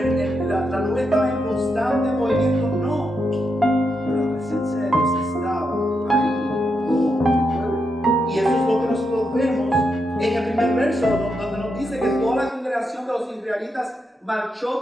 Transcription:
0.01 F1 C5
0.40 F4
0.76 G#3
1.12 C4 D#5
1.52 G#3
1.90 C4 C#5
2.29 G#1 C5
2.72 F4
3.17 G#3
3.62 C4 F5
4.07 G#3
4.51 C4
4.93 F2 C6
5.35 F4
5.73 G#3
6.10 C4 G#5
6.50 G#3
6.89 C4
7.20 E2
7.26 G5
7.68 G4
8.04 A#3 A#5
8.46 C4 G5
8.89 A#3
9.33 C4
9.72 F2 G#5
10.16 G#3
10.58 C4 F4 F5
11.03 A#1 E5
11.51 G3
12.01 C4 G4

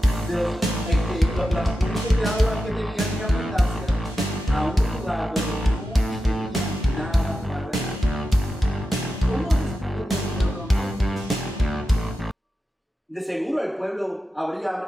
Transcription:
0.03 A1, kick, open hi-hat
0.33 A1
0.62 A1, snare, open hi-hat
0.92 A1, kick
1.22 A1, kick
1.36 kick
1.51 A1, kick
1.66 kick
1.81 A1, kick
1.95 snare
2.10 A1, kick
2.25 snare
2.38 A1, kick, open hi-hat
2.70 A1
2.98 G1, snare, open hi-hat
3.29 E2, kick
3.58 A1, kick, open hi-hat
3.88 A1, kick
4.04 snare
4.18 G1, snare, open hi-hat
4.48 C#2, kick
4.77 A1, kick, open hi-hat
5.07 A1
5.36 A1, snare, open hi-hat
5.66 kick
5.95 A2, kick, open hi-hat
6.25 A2, kick
6.55 G1, snare, open hi-hat
6.84 E1, kick
7.14 G1, kick, open hi-hat
7.43 G1
7.73 E1, snare, open hi-hat
8.03 D2, kick
8.32 G1, kick, open hi-hat
8.62 G1, kick
8.92 E1, snare, open hi-hat
9.21 B1, kick
9.50 G1, kick, open hi-hat
9.81 G1
10.10 G1, snare, open hi-hat
10.40 kick
10.70 G2, kick, open hi-hat
11.00 G2, kick
11.15 snare
11.30 E1, snare, open hi-hat
11.60 D2, kick
11.89 A1, kick, open hi-hat
12.19 A1

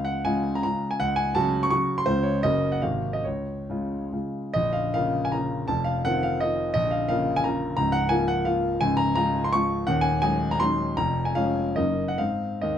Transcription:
Already playing: C#2 F5
0.05 F#5
0.25 C#3 G#3 F4 G#5
0.55 A#5
0.63 C#3 G#3 F4 A#5
0.91 G#5
1.00 C#2 F#5
1.16 G#5
1.35 C#3 F#3 F#4 A5
1.63 C#6
1.70 C#3 F#3 F#4 C#6
1.98 C6
2.06 C#2 C#3 G#3 F4 C5
2.23 C#5
2.43 F#1 C#3 A#3 F#4 D#5
2.72 F#5
2.82 G#1 C3 A#3 F#4 F5
3.13 D#5
3.24 C#2 C#5
3.70 C#3 G#3 F4
4.13 C#3 G#3 F4
4.54 A#0 A#1 D#5
4.73 F5
4.94 C#3 A#3 F4 F5
5.25 G#5
5.32 C#3 A#3 F4 A#5
5.68 F1 F2 A5
5.84 F5
6.05 D#3 C4 F4 F#5
6.23 F5
6.40 D#3 C4 F4 D#5
6.74 A#0 A#1 D#5
6.91 F5
7.08 C#3 A#3 F4 F5
7.36 G#5
7.44 C#3 A#3 F4 A#5
7.77 C#1 C#2 A#5
7.92 F#5
8.09 F3 A#3 F4 G#5
8.28 F#5
8.45 F3 A#3 F4 F5
8.81 C#1 C#2 G#5
8.97 A#5
9.15 F3 G#3 F4 A#5
9.44 C6
9.53 F3 G#3 F4 C#6
9.87 D#1 D#2 F#5
10.01 G#5
10.22 F#3 G#3 D#4 G#5
10.51 A#5
10.60 F#3 G#3 D#4 C6
10.97 F1 F2 A#5
11.25 G#5
11.35 F3 G#3 C#4 F5
11.76 F#1 F#2 A#3 D#4 D#5
12.08 F#5
12.18 G#2 C4 D#4 F5
12.62 D#2 D#5

